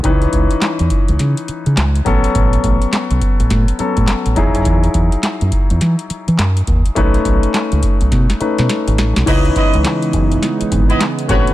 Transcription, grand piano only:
X:1
M:4/4
L:1/8
Q:"Swing 16ths" 1/4=104
K:C#m
V:1 name="Grand piano"
[D,E,CDB]6- [D,E,CDB] [F,B,CA]- | [F,B,CA]4- [F,B,CA] [F,B,CA]2 [F,DEG]- | [F,DEG]6- [F,DEG] z | [A,CDB]4- [A,CDB] [A,CDB]3 |
[E,CDB]6- [E,CDB] [A,^B,CF=B] |]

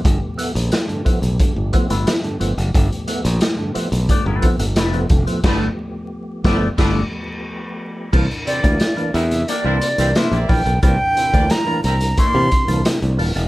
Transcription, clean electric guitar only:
X:1
M:4/4
L:1/16
Q:1/4=89
K:C
V:1 name="Clean electric guitar"
z8 z3 [A,DFB] z4 | z8 [A,DFd] [A,DFB] z2 [A,DFB] z3 | [A,DFB]2 z4 [A,DFd]2 [A,DFd]2 z6 | z8 [_B,DEd] [B,DEc] z2 [B,DEc] z3 |
z8 [_B,DEd] z6 z |]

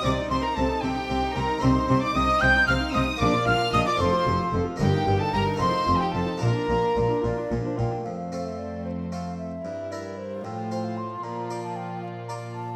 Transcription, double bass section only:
X:1
M:6/8
L:1/8
Q:3/8=75
K:Bb
V:1 name="Double bass section" clef=bass
C,, C,, C,, C,, C,, C,, | C,, C,, C,, C,, C,, C,, | B,,, B,,, B,,, F,,, F,,, F,,, | G,,, G,,, G,,, F,,, F,,, F,,, |
B,,, B,,, B,,, B,,, B,,, B,,, | [K:F] z6 | z6 | z6 |]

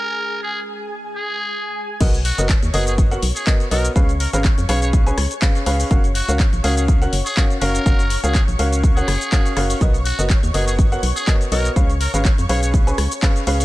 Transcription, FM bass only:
X:1
M:4/4
L:1/16
Q:"Swing 16ths" 1/4=123
K:F#
V:1 name="FM bass" clef=bass
z16 | B,,,3 F,,, z D,, F,,,4 B,,, z3 B,,, z | C,,3 G,,, z E,, B,,,4 C,, z3 C,, z | F,,,3 C,, z A,,, C,,4 F,,, z3 F,,, z |
F,,,3 C,, z A,,, C,,4 F,,, z3 F,,, z | B,,,3 F,,, z D,, F,,,4 B,,, z3 B,,, z | C,,3 G,,, z E,, B,,,4 C,, z3 C,, z |]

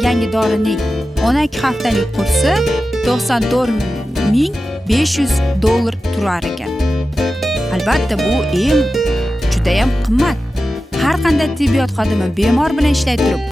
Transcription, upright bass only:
X:1
M:4/4
L:1/8
Q:"Swing" 1/4=160
K:F
V:1 name="Upright bass" clef=bass
F,,4 D,,2 C,,2 | [K:Bb] B,,,2 A,,,2 D,,2 C,,2 | B,,,2 _C,, z =C,,2 D,,2 | _G,,2 F,,2 _D,,2 G,,2 |
F,,2 E,,2 D,,2 F,,2 | B,,,2 C,,2 D,,2 C,,2 | B,,,2 A,,,2 G,,,2 B,,,2 | C,, z D,,2 =E,,2 G,,2 |
F,,2 E,, z D,,2 C,,2 |]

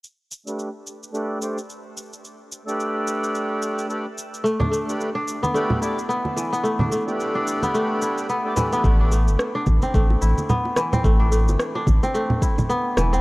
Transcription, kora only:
X:1
M:4/4
L:1/16
Q:"Swing 16ths" 1/4=109
K:Am
V:1 name="Kora"
z16 | z16 | A, D A, z2 D z B, A, z E2 B, z E, B, | A, D A, z2 D z B, A, z E2 B, z E, B, |
A, D A, z2 D z C A, z E2 B, z E, C | A, D A, z2 D z C A, z E2 B, z E, C |]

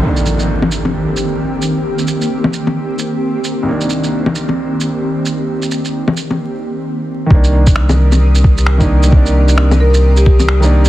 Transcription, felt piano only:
X:1
M:4/4
L:1/16
Q:"Swing 16ths" 1/4=132
K:Cm
V:1 name="Felt piano"
[C,,E,B,D]16- | [C,,E,B,D]16 | [C,,E,B,D]16- | [C,,E,B,D]16 |
[E,B,D]8- [E,B,D]2 z3 [E,B,D]2 z | [E,B,D]8- [E,B,D]2 z3 [E,B,D]2 z |]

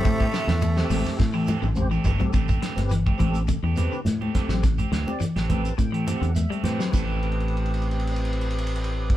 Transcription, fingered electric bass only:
X:1
M:4/4
L:1/16
Q:1/4=105
K:Am
V:1 name="Fingered electric bass" clef=bass
A,,2 z E,,3 A,,, z A,,3 A,,,3 G,,, z | A,,,2 z G,,,3 A,,,3 E,,2 z A,,2 z A,,,- | A,,,2 D,, z2 A,,,3 A,,3 E,,2 z A,, z | A,,,16 |]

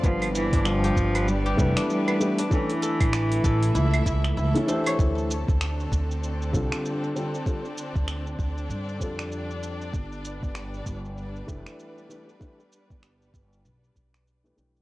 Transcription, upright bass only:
X:1
M:4/4
L:1/16
Q:"Swing 16ths" 1/4=97
K:Ddor
V:1 name="Upright bass" clef=bass
G,,,3 G,,,3 G,,,4 F,,, z4 z | z3 A,,,3 A,,,2 ^C,,2 C,,2 C,, z3 | D,,3 D,,3 D,,4 C,, z4 z | z3 D,,3 D,,2 G,,2 z6 |
G,,,3 G,,,3 G,,,4 F,,, z4 z | z3 G,,,3 G,,,2 B,,,2 B,,,4 B,,,2 |]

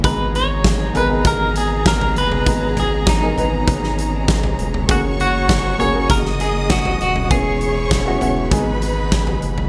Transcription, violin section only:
X:1
M:4/4
L:1/8
Q:1/4=99
K:G#m
V:1 name="Violin section"
[Ga]8- | [Ga]8 | [cc']4 [dd']4 | [cc']4 [Bb]4 |]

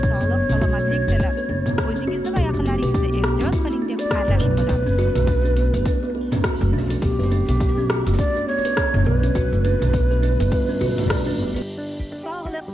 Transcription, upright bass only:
X:1
M:4/4
L:1/16
Q:"Swing 16ths" 1/4=103
K:Glyd
V:1 name="Upright bass" clef=bass
B,,, F,,,2 B,,,4 F,,, z2 F,,,4- F,,, z | B,,, F,,,2 B,,,4 F,,, z4 z F,,, B,,,2 | B,,, F,,,2 B,,,4 F,,, z4 z F,,, B,,,2 | B,,, F,,,2 B,,,4 F,,, z4 z F,,, B,,,2 |
B,,, F,,,2 B,,,4 F,,, z2 B,,,4 F,,, A,,, |]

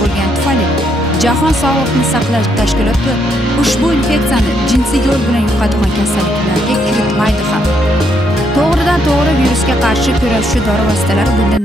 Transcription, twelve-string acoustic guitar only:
X:1
M:4/4
L:1/16
Q:1/4=83
K:Db
V:1 name="Twelve-string acoustic guitar"
E,2 D2 B2 E2 D2 B2 D2 E2 | B,,2 D2 c2 F2 D2 B c D2 F2 | z2 E2 B c A2 E2 c2 E2 A2 | D,2 D2 B2 F2 D2 B2 D2 F2 |]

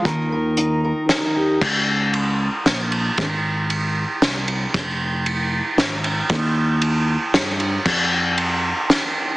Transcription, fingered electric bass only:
X:1
M:3/4
L:1/8
Q:1/4=115
K:Ebmix
V:1 name="Fingered electric bass" clef=bass
E,,4 z2 | D,,4 B,,,2 | A,,,4 C,,2 | F,,,4 A,,,2 |
E,,4 G,,2 | F,,4 z2 |]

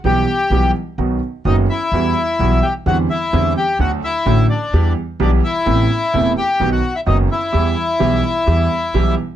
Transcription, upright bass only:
X:1
M:4/4
L:1/8
Q:1/4=128
K:Em
V:1 name="Upright bass" clef=bass
B,,, z B,,, z B,,, z F,,, z | E,, z B,,, z E,, z E,, z | D,, z A,,, z E,, z B,,, z | A,,, z E,,, z B,,, z F,,, z |
E,, z B,,, z E,, z B,,, z |]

